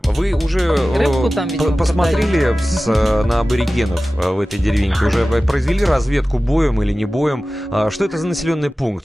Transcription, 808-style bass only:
0.04 F#1
0.59 C#2
1.67 A1
1.86 C#2
2.04 C#2
2.95 F#1
3.49 C#2
4.58 A1
4.76 C#2
4.94 C#2
5.67 F#1
5.86 F#1

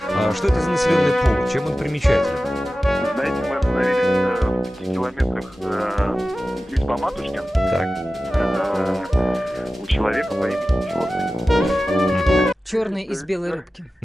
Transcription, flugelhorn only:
0.08 D5
0.27 A#4
0.33 A#4 B4
0.46 B4
2.05 C#5
2.25 B4
2.45 C#5
2.65 B4
2.77 C#5
2.84 C#5
3.04 D5
3.14 C#5
3.24 C#5
3.43 D5
3.55 C#5
3.63 B4
5.60 F#4
5.75 E4
5.95 D4
6.13 F#4
6.35 A#4
6.97 B4
7.14 C#5
7.33 D5
7.54 E5
7.79 F#5
8.04 E5
8.31 D5
8.56 C#5
8.69 B4
8.98 A#4
9.10 D5
10.11 E5
10.29 C#5
10.49 D5
10.88 E5
11.09 F#5
11.50 A#4
11.62 C#5
11.66 B4 C#5
11.88 D5
12.08 C#5
12.27 C#5
12.46 B4

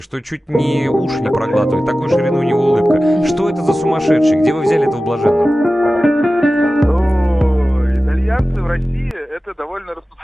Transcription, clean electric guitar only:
0.55 A#4
0.74 A#4
0.94 G4
1.33 A#4
1.53 C5
1.73 A#4
2.12 C5
2.31 F4
2.51 G#4
2.90 D#4
3.29 F4
3.68 G4
3.88 G4
4.08 D#4
4.47 G4
4.66 G#4
4.86 G4
5.26 G#4
5.45 D4
5.64 F4
6.04 D4
6.24 F4
6.43 D4

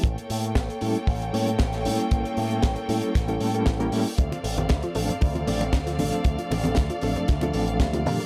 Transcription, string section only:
0.04 A#3 A4 C#5 G5
4.19 C4 A4 D5 F5

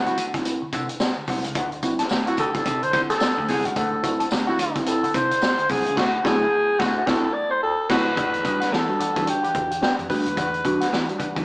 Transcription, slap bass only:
0.17 D3
0.62 muted slap bass stroke
0.73 C3
1.28 C2
1.44 C#2
1.55 D2
2.00 muted slap bass stroke
2.11 D2
2.38 D3
2.66 C3
2.94 D3
3.38 D2
3.49 C2
3.65 C#2
3.76 D2
4.21 muted slap bass stroke
4.31 D2
4.59 D3
5.03 muted slap bass stroke
5.15 C3
5.70 C2
5.87 C#2
5.97 D2
6.25 D2
6.80 D2
7.07 D2
7.90 D2
8.17 E2
8.45 E2
8.72 E3
9.00 muted slap bass stroke
9.16 E3
9.55 E2
9.99 F2
10.10 D2
10.27 D#2
10.37 E2
10.65 E2
10.92 E3
11.20 muted slap bass stroke
11.36 E3

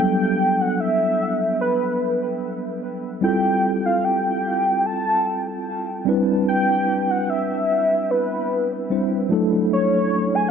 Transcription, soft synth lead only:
0.00 G5
0.61 F#5
0.80 E5
1.61 B4
3.23 G5
3.86 F5
4.04 G5
4.86 A5
6.48 G5
7.11 F#5
7.29 E5
8.11 B4
9.73 C#5
10.35 G#5

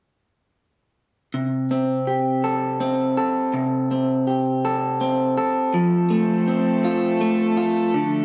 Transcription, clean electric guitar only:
1.34 C3
1.71 C4
2.07 G4
2.44 A4
2.80 C4
3.17 A4
3.54 C3
3.91 C4
4.27 G4
4.65 A4
5.01 C4
5.38 A4
5.74 F3
6.10 A3
6.48 C4
6.85 F4
7.21 A3
7.57 F4
7.94 D3

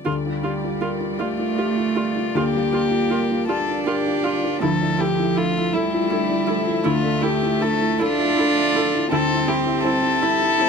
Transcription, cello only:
0.05 G3
1.20 A3
2.36 A#3
3.50 D4
4.61 F3
5.72 G3
6.85 A3
8.00 D4
9.12 C4
10.23 E4

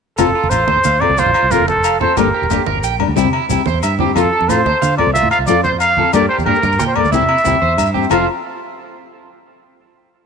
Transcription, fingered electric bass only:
0.18 F1
0.43 F1
0.51 A1
0.68 D2
0.85 D2
1.09 C2
1.26 A1
1.43 C2
1.51 F1
2.17 G1
2.42 E1
2.51 G1
2.67 G1
2.84 A#1
3.08 D2
3.17 C2
3.25 C3
3.50 C2
3.67 E2
3.84 G2
4.16 F2
4.41 F2
4.49 A2
4.66 D2
4.82 D3
5.07 C2
5.23 A2
5.39 C2
5.47 F2
6.14 G2
6.38 E2
6.46 G2
6.63 G2
6.79 A#2
7.04 D2
7.12 C2
7.21 C3
7.46 C2
7.62 E2
7.77 G2
8.11 F1

